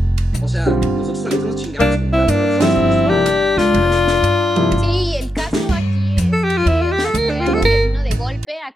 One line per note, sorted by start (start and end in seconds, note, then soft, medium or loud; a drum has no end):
0.00 0.30 F1 medium
0.18 ride medium
0.33 0.79 B1 medium
0.33 hi-hat pedal medium
0.66 1.28 D3 medium
0.66 1.28 G3 medium
0.66 1.28 C4 medium
0.66 1.29 F4 medium
0.82 1.76 G1 medium
0.82 ride medium
1.31 1.60 D3 medium
1.31 1.61 G3 soft
1.31 1.61 C4 soft
1.31 1.61 G4 medium
1.31 cross-stick medium
1.31 hi-hat pedal soft
1.31 ride medium
1.64 ride soft
1.79 2.25 C2 medium
1.79 1.94 A#3 medium
1.79 1.95 D4 medium
1.79 ride soft
2.11 2.28 C4 medium
2.11 2.31 E4 medium
2.27 2.73 G2 medium
2.27 2.60 A#3 medium
2.27 2.64 D4 medium
2.27 hi-hat pedal soft
2.27 ride medium
2.59 3.06 D3 medium
2.59 3.07 F3 medium
2.59 3.06 G3 medium
2.59 3.09 C4 medium
2.59 3.07 C4 medium
2.59 3.11 E4 medium
2.59 snare medium
2.59 ride medium
2.76 3.53 G1 medium
3.07 3.24 C3 medium
3.07 3.24 F3 medium
3.07 3.25 A#3 medium
3.07 3.57 D4 medium
3.07 3.25 E4 medium
3.07 3.60 G4 medium
3.26 cross-stick medium
3.26 hi-hat pedal medium
3.26 ride medium
3.57 3.73 C#2 medium
3.57 5.20 D4 medium
3.57 5.20 F4 medium
3.57 snare soft
3.74 4.19 F1 medium
3.74 ride medium
3.91 snare soft
4.07 snare soft
4.22 4.68 G2 medium
4.22 hi-hat pedal soft
4.22 ride medium
4.56 4.70 C3 medium
4.56 4.70 F3 medium
4.56 4.71 A#3 medium
4.56 4.71 E4 medium
4.56 ride soft
4.71 5.48 G1 medium
4.71 ride soft
5.21 hi-hat pedal soft
5.37 snare soft
5.51 5.67 E3 soft
5.51 5.68 A3 soft
5.51 5.68 D4 soft
5.51 5.68 G4 medium
5.51 muted upright bass stroke soft
5.51 snare medium
5.69 6.16 G2 medium
5.69 kick medium
5.69 crash medium
6.17 6.64 F2 medium
6.17 hi-hat pedal medium
6.17 ride medium
6.33 6.45 A4 medium
6.44 6.59 G4 medium
6.50 ride soft
6.57 6.69 F4 medium
6.66 7.13 E2 medium
6.66 6.83 E4 medium
6.66 ride soft
6.81 6.94 F4 medium
6.92 7.07 G4 medium
6.99 snare soft
7.05 7.19 A4 medium
7.14 7.61 D2 medium
7.14 7.31 A#4 medium
7.14 hi-hat pedal medium
7.14 ride medium
7.30 7.42 D4 medium
7.40 7.56 F4 medium
7.46 7.61 D3 medium
7.46 7.61 G3 medium
7.46 7.61 C4 medium
7.46 7.62 F4 medium
7.46 ride soft
7.54 7.62 A4 medium
7.62 8.09 G1 medium
7.62 7.84 A#4 medium
7.62 ride medium
8.10 8.45 A1 medium
8.10 hi-hat pedal medium
8.10 ride medium